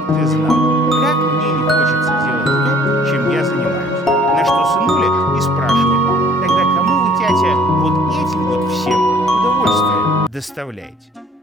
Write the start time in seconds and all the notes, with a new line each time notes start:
Already playing: A#3 F#4 A#4 D#5
0.09 D#3 G#3 D#4 B4
0.49 B3 C#6
0.87 B4
0.92 D#6
1.67 D#5 F#6
2.07 G#5
2.46 C#3 F3 C#5 F6
2.85 G#3
3.26 F4
3.65 C#5
4.07 G#4 F5 A#5
4.28 G#5
4.47 C#5 G#5 C#6
4.87 F#2 F#3 C#4 A#4 D#6
5.27 C#3
5.69 A#3 C#6
6.08 F#4
6.49 C#4 C#6
6.88 A#5
7.28 F#2 D#4 B4 B5
7.69 D#3
8.08 D#4
8.47 B4
8.86 F#4
8.91 B5
9.28 C#6
9.65 G#2 G#3 D#6
10.05 D#3